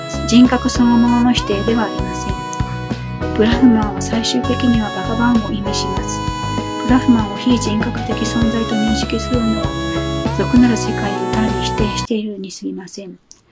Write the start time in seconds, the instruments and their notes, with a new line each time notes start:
Already playing: string section C#3 E3 G#3 E4, upright piano C#3 C#4 E4 G#4, harmonica E5
0.13 analog synth bass C#2, closed hi-hat
0.44 analog synth bass C#2, harmonica C#5, snare, closed hi-hat
0.74 analog synth bass B1, upright piano B2 D#4 F#4 B4, string section D#3 F#3 B3 F#4, kick, closed hi-hat
1.06 harmonica B4, closed hi-hat
1.37 harmonica C#5, kick, closed hi-hat
1.51 analog synth bass B1
1.67 upright piano D#4 F#4 B4, snare, closed hi-hat
1.99 analog synth bass B1, harmonica B4, kick, closed hi-hat
2.29 kick, closed hi-hat
2.60 analog synth bass B1, kick, closed hi-hat
2.90 analog synth bass B1, snare, closed hi-hat
3.20 analog synth bass E1, upright piano D#4 F#4 B4, snare, open hi-hat
3.52 analog synth bass F#1, string section C#3 A3 F#4, upright piano C#4 F#4 G#4, kick, closed hi-hat
3.59 upright piano A4
3.82 kick, closed hi-hat
3.97 analog synth bass F#1
4.12 upright piano C#4 F#4 A4, snare, closed hi-hat
4.43 analog synth bass F#1, harmonica C#5, closed hi-hat
4.74 kick, closed hi-hat
5.04 analog synth bass F#1, closed hi-hat
5.34 analog synth bass F#1, harmonica C#5, snare, closed hi-hat
5.65 analog synth bass F#1, upright piano C#4 F#4 G#4, harmonica B4, snare, open hi-hat
5.97 analog synth bass G#1, upright piano G#2 D#4 G#4 B4, string section D#3 G#3 B3 G#4, kick, closed hi-hat
6.27 kick, closed hi-hat
6.43 analog synth bass G#1
6.58 upright piano D#4 G#4 B4, snare, closed hi-hat
6.88 analog synth bass G#1, kick, closed hi-hat
7.19 kick, snare
7.35 snare
7.49 analog synth bass G#1, upright piano B5, snare
7.65 upright piano G#5, snare
7.80 analog synth bass G#1, upright piano G#5, snare
7.96 upright piano F#5, snare
8.11 analog synth bass B1, upright piano D#4 G#4 B4, harmonica C#5, snare
8.26 snare
8.41 analog synth bass C#2, string section C#3 E3 G#3 E4, french horn section C#3 C#4, upright piano C#3 C#4 E4 G#4 C#5, kick, crash
8.72 harmonica F#5, hi-hat pedal, open hi-hat
8.87 analog synth bass C#2
9.03 analog synth bass C#2, harmonica E5, snare, hi-hat pedal, open hi-hat
9.32 analog synth bass C#2, french horn section E3 E4, kick, hi-hat pedal, open hi-hat
9.48 open hi-hat
9.63 analog synth bass C#2, harmonica C#5, kick, hi-hat pedal, open hi-hat
9.79 hi-hat pedal
9.94 analog synth bass C#2, upright piano C#4 E4 G#4 E5, hi-hat pedal, open hi-hat
10.10 open hi-hat
10.25 analog synth bass C#2, harmonica B4, snare, hi-hat pedal, open hi-hat
10.41 hi-hat pedal
10.56 analog synth bass B1, upright piano B2 B3 D#4 F#4 B4, string section D#3 F#3 B3 F#4, french horn section F#3 F#4, kick, hi-hat pedal, open hi-hat
10.86 harmonica G#4, hi-hat pedal, open hi-hat
11.17 harmonica A4, hi-hat pedal, open hi-hat
11.32 analog synth bass B1
11.48 analog synth bass B1, snare, hi-hat pedal, open hi-hat
11.78 analog synth bass B1, harmonica B4, kick, hi-hat pedal, open hi-hat
11.94 open hi-hat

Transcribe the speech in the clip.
人格そのものの否定ではありません。ブラフマンは最終的にはバガバンを意味します。ブラフマンを非人格的存在と認識するのは、俗なる世界を単に否定しているに過ぎません。